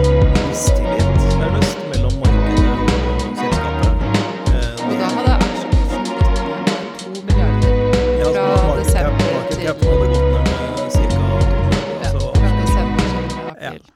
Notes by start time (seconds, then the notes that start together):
Already playing: C#2 F3 B3 C#4 D#4 B4
0.04 closed hi-hat
0.22 kick
0.35 D#2, snare, closed hi-hat
0.67 C#5, kick, closed hi-hat
0.83 F3 B3 C#4 D#4 A#4
0.98 F#1 F#3 A#3 C#4 F4 A#4, closed hi-hat
1.16 kick
1.31 closed hi-hat
1.49 F1
1.62 snare, closed hi-hat
1.94 F#1, closed hi-hat
2.10 closed hi-hat
2.25 G#1 G#3 B3 D#4 F#4 B4, kick, closed hi-hat
2.57 kick, closed hi-hat
2.88 B1, snare, closed hi-hat
3.19 closed hi-hat
3.37 G#3 B3 D#4 F#4 B4
3.50 D#2 F#3 C#4 D#4 F4 A#4, closed hi-hat
3.83 kick, closed hi-hat
4.01 G#1 F#3 C#4 D#4 F4 A#4
4.14 snare, closed hi-hat
4.46 A#1, kick, closed hi-hat
4.62 closed hi-hat
4.77 F3 B3 C#4 D#4 A#4, closed hi-hat
5.09 closed hi-hat
5.27 kick
5.41 snare, closed hi-hat
5.72 kick, open hi-hat
5.89 F3 B3 C#4 D#4 A#4
6.03 F#3 A#3 C#4 F4 A#4, closed hi-hat
6.21 kick
6.36 closed hi-hat
6.67 snare, closed hi-hat
6.99 closed hi-hat
7.15 closed hi-hat
7.28 G#1 G#3 B3 D#4 F#4 G#4 B4, kick, closed hi-hat
7.61 B4, kick, closed hi-hat
7.93 B1, snare, closed hi-hat
8.24 closed hi-hat
8.42 G#3 B3 D#4 F#4 B4
8.55 D#2 F#3 C#4 D#4 F4 A#4 C#5, kick, closed hi-hat
8.75 A#4
8.87 C#5, kick, closed hi-hat
9.06 G#1 F#3 C#4 D#4 F4 A#4
9.19 C#5, snare, closed hi-hat
9.51 A#1, closed hi-hat
9.67 closed hi-hat
9.82 C#2 F3 B3 C#4 D#4 B4, kick, closed hi-hat
10.14 closed hi-hat
10.33 D#5
10.46 D#2, snare, closed hi-hat
10.77 C#5, closed hi-hat
10.94 F3 B3 C#4 D#4 A#4, kick
11.08 F#1 F#3 A#3 C#4 F4 A#4, closed hi-hat
11.41 kick, closed hi-hat
11.59 F1
11.72 snare, closed hi-hat
12.04 F#1, closed hi-hat
12.20 closed hi-hat
12.35 G#1 G#3 B3 D#4 F#4 B4, kick, closed hi-hat
12.67 kick, closed hi-hat
12.99 B1, snare, closed hi-hat
13.30 closed hi-hat
13.47 G#3